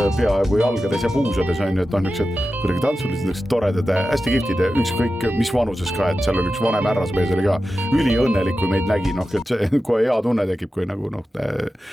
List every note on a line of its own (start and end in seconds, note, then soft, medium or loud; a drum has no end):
0.00 0.21 D2 medium
0.00 0.42 G3 medium
0.00 0.43 A#3 medium
0.00 0.12 D4 medium
0.00 0.27 G4 medium
0.00 0.28 G4 medium
0.04 shekere soft
0.12 0.43 D4 medium
0.12 closed hi-hat soft
0.12 shekere medium
0.20 0.35 A1 medium
0.20 shekere soft
0.29 0.43 G4 medium
0.29 kick medium
0.29 closed hi-hat medium
0.29 low agogo medium
0.29 shekere soft
0.44 0.52 A#1 medium
0.44 1.40 A#2 medium
0.44 kick medium
0.44 closed hi-hat medium
0.44 shekere medium
0.52 0.67 A#2 medium
0.52 shekere soft
0.60 1.39 A#3 medium
0.60 0.91 D5 medium
0.60 closed hi-hat soft
0.60 low agogo medium
0.76 1.25 F4 medium
0.76 closed hi-hat soft
0.76 shekere medium
0.92 1.39 F3 medium
0.92 1.23 A#4 medium
0.92 snare medium
0.92 closed hi-hat medium
0.92 low agogo medium
1.00 1.15 G1 medium
1.00 shekere soft
1.08 1.39 D4 medium
1.08 closed hi-hat soft
1.08 low agogo medium
1.08 shekere medium
1.15 1.23 A#2 medium
1.25 1.40 C5 medium
1.25 closed hi-hat soft
1.31 1.39 A#1 medium
1.31 shekere soft
1.40 1.54 F1 medium
1.40 2.36 F2 medium
1.40 1.71 G4 medium
1.72 1.86 F1 medium
1.72 2.05 A3 medium
1.89 2.35 F3 medium
1.89 muted nylon-string guitar stroke medium
1.97 2.11 F1 medium
2.05 2.36 A3 medium
2.05 2.35 A4 medium
2.20 2.34 F2 medium
2.20 2.37 C4 medium
2.36 2.43 C2 loud
2.36 2.85 C3 medium
2.36 2.84 E3 medium
2.36 2.69 C4 medium
2.36 2.85 E4 medium
2.36 2.52 D5 medium
2.41 2.68 A1 medium
2.41 3.32 G4 medium
2.53 2.83 C5 medium
2.67 2.82 C3 medium
2.67 3.01 C4 medium
2.84 3.30 E3 medium
2.84 3.17 E4 medium
2.84 2.99 A4 medium
2.99 3.23 C3 medium
2.99 3.31 A4 medium
3.03 3.32 C4 medium
3.19 3.30 G2 medium
3.19 3.32 E4 medium
3.30 3.45 G1 medium
3.30 4.27 G2 medium
3.30 muted clean electric guitar stroke medium
3.62 3.84 G2 medium
3.66 3.95 A#3 medium
3.80 4.26 G3 medium
3.80 4.12 D4 medium
3.87 4.02 G2 medium
3.96 4.26 A#3 medium
3.96 4.26 A#4 medium
4.12 4.19 A1 medium
4.12 4.26 D4 medium
4.27 4.37 A#1 loud
4.27 5.23 A#2 medium
4.27 4.42 D5 medium
4.35 4.43 A#2 medium
4.43 4.74 C5 medium
4.51 4.73 F2 medium
4.61 muted nylon-string guitar stroke medium
4.75 4.97 F2 loud
4.75 5.22 F3 medium
4.75 5.08 D4 medium
4.75 4.89 A#4 medium
4.91 5.22 A#3 medium
4.91 5.21 A#4 medium
4.99 5.13 F2 medium
5.09 5.22 D4 medium
5.23 5.37 F1 medium
5.23 6.19 F2 medium
5.23 5.54 G4 medium
5.55 5.69 F1 medium
5.55 5.86 A3 medium
5.71 6.17 F3 medium
5.71 6.03 C4 medium
5.79 5.93 F1 medium
5.86 6.17 A3 medium
5.86 6.17 A4 medium
6.02 6.17 G2 medium
6.02 6.50 C4 medium
6.18 6.25 C2 loud
6.18 6.67 C3 medium
6.18 6.34 D5 medium
6.25 6.51 A1 medium
6.34 6.64 C5 medium
6.49 6.64 C3 medium
6.49 6.82 C4 medium
6.65 7.13 E3 medium
6.65 6.99 E4 medium
6.65 6.81 C5 medium
6.81 7.05 C3 medium
6.81 7.13 C4 medium
6.81 7.12 A4 medium
7.05 7.12 G2 medium
7.12 7.28 G1 medium
7.12 8.09 G2 medium
7.12 7.44 G4 medium
7.45 7.67 G2 medium
7.45 7.79 A#3 medium
7.63 8.08 G3 medium
7.63 7.94 D4 medium
7.70 7.84 G2 medium
7.78 8.09 A#3 medium
7.78 8.08 A#4 medium
7.93 8.01 A1 medium
7.93 8.08 D4 medium
8.09 8.19 A#1 loud
8.09 9.06 A#2 medium
8.09 8.25 D5 medium
8.17 8.25 A#2 medium
8.26 8.56 C5 medium
8.33 8.55 F2 medium
8.43 8.74 A#3 medium
8.57 8.79 F2 loud
8.57 9.04 F3 medium
8.57 8.90 D4 medium
8.57 8.72 A#4 medium
8.73 9.04 A#3 medium
8.73 9.04 A#4 medium
8.81 8.95 F2 medium
8.91 9.04 D4 medium
9.05 9.19 F1 medium
9.05 9.42 F2 medium
9.05 muted clean electric guitar stroke medium
9.05 kick medium
9.05 closed hi-hat medium
9.05 low agogo medium
9.05 shekere medium
9.21 closed hi-hat soft
9.21 shekere soft
9.28 shekere medium
9.36 9.42 F1 medium
9.36 9.42 A3 medium
9.36 closed hi-hat soft
9.36 low agogo medium
9.36 shekere soft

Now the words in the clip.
peaaegu jalgades ja puusades on ju, et noh, niisugused kuidagi tantsulised, niisugused toredad, hästi kihvtid, ükskõik mis vanuses ka, et seal oli üks vanem härrasmees oli ka üliõnnelik, kui meid nägi, noh, et see kohe hea tunne tekib, kui nagu noh,